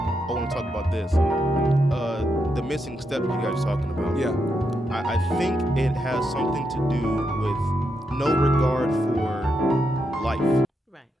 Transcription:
0.04 upright bass F2, grand piano A#5
0.31 upright bass D#2
0.36 grand piano F5
0.40 upright bass C2
0.49 upright bass A#1, grand piano D#5
0.58 upright bass G2
0.67 upright bass F2
0.75 upright bass D#2
0.84 upright bass F2
1.11 upright bass D#2, grand piano F3 A#3 D#4 G4
1.16 grand piano C#5 D#5 G5
1.28 grand piano A#4 D#5 G5 A#5, muted upright bass stroke
1.38 upright bass C#2
1.55 grand piano F3 A#3 D#4 G4
1.65 upright bass C#3
1.91 upright bass A#2
2.18 upright bass D#2, grand piano E3 A3 D4 G4
2.35 grand piano D#3 G#3 C#4 F#4
2.45 upright bass C#2
2.62 muted upright bass stroke
2.72 upright bass B1
2.88 muted upright bass stroke
2.98 upright bass A#1
3.16 grand piano F#3 B3 F4 A#4
3.25 upright bass B1, grand piano A#4 D#5 A#5
3.29 grand piano F#5
3.45 grand piano C#5 C#6
3.52 upright bass C#2
3.79 upright bass D#2
3.97 grand piano F3 A#3 D#4 G#4
4.06 upright bass F2
4.23 grand piano C#3 F#3 B3 F4
4.33 upright bass G#2, grand piano E3 A3 D4 G4
4.50 grand piano D#3 G#3 C#4 F#4
4.61 upright bass A#2
4.87 upright bass F#2, grand piano G#5
5.05 grand piano A#5
5.13 upright bass F2, grand piano G#5
5.30 grand piano F3 A#3 D#4 G#4 F#5
5.40 upright bass D#2
5.66 upright bass C#2
5.94 upright bass B1, grand piano A#5
6.11 grand piano D#3 G#3 C#4 F#4 B5
6.21 upright bass A#1, grand piano A#5
6.38 grand piano E3 A3 D4 F#4 A5, muted upright bass stroke
6.48 upright bass B1
6.74 upright bass C#2, grand piano E3 A3 D4 F#4
7.01 upright bass A1, grand piano D3 G#3 C#4 E4 C#6
7.18 grand piano D6
7.28 upright bass G#1, grand piano C#6
7.45 grand piano B5
7.55 upright bass F#1
7.81 upright bass A1
7.97 muted upright bass stroke
8.08 upright bass B1, grand piano D6
8.25 grand piano F#3 B3 E4 G#4 E6
8.35 upright bass C#2, grand piano D6
8.53 grand piano C#6
8.62 upright bass D2
8.79 grand piano D3 G#3 C#4 E4
8.89 upright bass A2
9.15 upright bass F#2, grand piano F#5
9.42 upright bass D2, grand piano A5
9.58 grand piano D3 G3 C4 E4, muted upright bass stroke
9.70 upright bass C2, grand piano A#5
9.96 upright bass E2, grand piano G5
10.12 grand piano C6, muted upright bass stroke
10.22 upright bass D2
10.39 grand piano D3 G3 C4 E4, muted upright bass stroke
10.50 upright bass C2

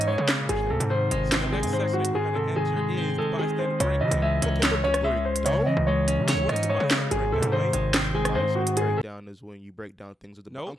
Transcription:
Already playing: 808-style bass G#2, clean electric guitar C#4 C#5
0.01 closed hi-hat
0.07 clean electric guitar G#3, grand piano C#5
0.18 808-style bass C#3
0.28 snare, clap, closed hi-hat
0.49 808-style bass G#1, clean electric guitar G#2, grand piano G#4, closed hi-hat
0.70 808-style bass D#2, clean electric guitar C3, grand piano A4
0.80 808-style bass G#2, closed hi-hat
0.90 clean electric guitar D#3, grand piano C5
1.11 808-style bass G#1, clean electric guitar G#3, closed hi-hat
1.32 clean electric guitar C4, snare, clap, closed hi-hat
1.52 clean electric guitar G#3, grand piano G#4
1.63 808-style bass G#2, closed hi-hat
1.73 clean electric guitar D#3, grand piano C5
1.93 grand piano F#4
2.05 closed hi-hat
2.15 clean electric guitar G#2, grand piano G#4
2.35 clean electric guitar C3, grand piano A4
2.56 clean electric guitar D#3, grand piano G#4
2.77 clean electric guitar G#3
2.98 clean electric guitar C4
3.18 clean electric guitar G#3, grand piano A4
3.39 clean electric guitar D#3, grand piano G#4
3.59 grand piano C5
3.80 808-style bass C#2, clean electric guitar C#3, grand piano C#5, closed hi-hat
4.01 808-style bass C#3, clean electric guitar E3, grand piano D#5
4.11 808-style bass C#2, closed hi-hat
4.22 clean electric guitar G#3, grand piano E5
4.42 808-style bass C#2, clean electric guitar C#4, closed hi-hat
4.63 clean electric guitar C#5, snare, clap, closed hi-hat
4.84 clean electric guitar C#4, grand piano C#5
4.94 cross-stick, closed hi-hat
5.04 clean electric guitar G#3, grand piano E5
5.25 grand piano C5
5.36 closed hi-hat
5.46 clean electric guitar C#3, grand piano C#5, closed hi-hat
5.66 clean electric guitar E3, grand piano D#5
5.77 808-style bass C#2
5.87 clean electric guitar G#3, grand piano C#5
6.08 clean electric guitar C#4, closed hi-hat
6.18 808-style bass C#3
6.28 clean electric guitar C#5, snare, closed hi-hat
6.34 808-style bass C#2
6.49 808-style bass G#2, clean electric guitar C#4, grand piano D#5, cross-stick, closed hi-hat
6.56 closed hi-hat
6.63 closed hi-hat
6.69 clean electric guitar G#3, grand piano C#5
6.80 808-style bass C#3
6.91 snare, clap, closed hi-hat
7.11 808-style bass G#1, clean electric guitar G#2, grand piano G#4, closed hi-hat
7.32 808-style bass D#2, clean electric guitar C3, grand piano A4
7.42 808-style bass G#2, closed hi-hat
7.52 clean electric guitar D#3, grand piano C5
7.73 808-style bass G#1, clean electric guitar G#3, closed hi-hat
7.94 clean electric guitar C4, snare, clap, closed hi-hat
8.14 clean electric guitar G#3, grand piano G#4
8.25 cross-stick, closed hi-hat
8.35 808-style bass G#2, clean electric guitar D#3, grand piano C5
8.55 grand piano F#4
8.67 closed hi-hat
8.77 clean electric guitar G#2, grand piano G#4, closed hi-hat
8.97 clean electric guitar C3, grand piano A4

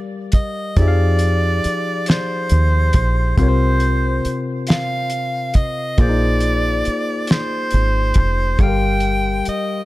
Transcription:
Already playing: tine electric piano G3 G4 A#4 F5
0.32 soprano saxophone D#5, kick, closed hi-hat
0.77 fingered electric bass F2, tine electric piano F3 D#4 G4 G#4, soprano saxophone D5, kick, closed hi-hat
0.82 tine electric piano E5
0.88 tine electric piano F5
1.19 closed hi-hat
1.64 muted fingered electric bass stroke, closed hi-hat
2.06 soprano saxophone C5, snare, closed hi-hat
2.49 fingered electric bass D#2, closed hi-hat
2.93 fingered electric bass A#1, kick, closed hi-hat
3.37 fingered electric bass C2, tine electric piano C3 C4 F4, soprano saxophone C5, kick, closed hi-hat
3.41 tine electric piano A#4 C#5
3.48 tine electric piano C5
3.80 closed hi-hat
4.25 muted fingered electric bass stroke, closed hi-hat
4.67 soprano saxophone F5, snare, closed hi-hat
5.10 closed hi-hat
5.54 soprano saxophone D#5, kick, closed hi-hat
5.98 fingered electric bass A#1, tine electric piano A#3 F4 G#4 C5, soprano saxophone D5, kick, closed hi-hat
6.02 tine electric piano D5
6.09 tine electric piano D#4
6.40 closed hi-hat
6.85 muted fingered electric bass stroke, closed hi-hat
7.27 soprano saxophone C5, snare, closed hi-hat
7.71 fingered electric bass G#1, closed hi-hat
8.14 fingered electric bass F1, kick, closed hi-hat
8.59 fingered electric bass G1, tine electric piano G3 G4 A4, soprano saxophone G5, kick, closed hi-hat
8.63 tine electric piano F5
8.68 tine electric piano A#4
9.00 closed hi-hat
9.45 soprano saxophone D#5, muted fingered electric bass stroke, closed hi-hat

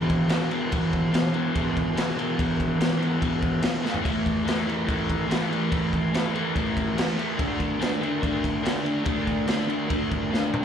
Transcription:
Already playing: overdriven electric guitar E2 B2 E3
0.10 kick, crash
0.29 overdriven electric guitar E2 B2 E3, snare, crash
0.50 overdriven electric guitar E2 B2 E3, crash
0.71 overdriven electric guitar E2 B2 E3, kick, crash
0.93 kick, crash
1.12 overdriven electric guitar E2 B2 E3, snare, crash
1.33 overdriven electric guitar E2 B2 E3, crash
1.54 overdriven electric guitar E2 B2 E3, kick, crash
1.77 kick, crash
1.96 overdriven electric guitar E2 B2 E3, snare, crash
2.16 overdriven electric guitar E2 B2 E3, crash
2.38 overdriven electric guitar E2 B2 E3, kick, crash
2.60 kick, crash
2.79 overdriven electric guitar E2 B2 E3, snare, crash
2.99 overdriven electric guitar E2 B2 E3, crash
3.20 overdriven electric guitar E2 B2 E3, kick, crash
3.42 kick, crash
3.62 overdriven electric guitar E2 B2 E3, snare, crash
3.82 overdriven electric guitar A2 E3 A3, snare
3.94 floor tom
4.03 overdriven electric guitar A2 E3 A3, kick, crash
4.26 kick, crash
4.44 overdriven electric guitar A2 E3 A3, crash
4.49 snare
4.66 overdriven electric guitar A2 E3 A3, crash
4.86 overdriven electric guitar A2 E3 A3, kick, crash
5.10 kick, crash
5.27 overdriven electric guitar A2 E3 A3, crash
5.32 snare
5.49 overdriven electric guitar A2 E3 A3, crash
5.70 overdriven electric guitar A2 E3 A3, kick, crash
5.93 kick, crash
6.12 overdriven electric guitar A2 E3 A3, snare, crash
6.34 overdriven electric guitar A2 E3 A3, crash
6.55 overdriven electric guitar A2 E3 A3, kick, crash
6.77 kick, crash
6.97 overdriven electric guitar A2 E3 A3, snare, crash
7.16 overdriven electric guitar A2 E3 A3, crash
7.37 overdriven electric guitar D3 A3 D4, kick, crash
7.60 kick, crash
7.79 overdriven electric guitar D3 A3 D4, snare, crash
7.99 overdriven electric guitar D3 A3 D4, crash
8.20 overdriven electric guitar D3 A3 D4, kick, crash
8.44 kick, crash
8.63 overdriven electric guitar D3 A3 D4, snare, crash
8.83 overdriven electric guitar D3 A3 D4, crash
9.04 overdriven electric guitar D3 A3 D4, kick, crash
9.27 kick, crash
9.47 overdriven electric guitar D3 A3 D4, snare, crash
9.68 overdriven electric guitar D3 A3 D4, crash
9.88 overdriven electric guitar D3 A3 D4, kick, crash
10.11 kick, crash
10.30 overdriven electric guitar D3 A3 D4, snare
10.52 overdriven electric guitar D3 A3 D4, mid tom

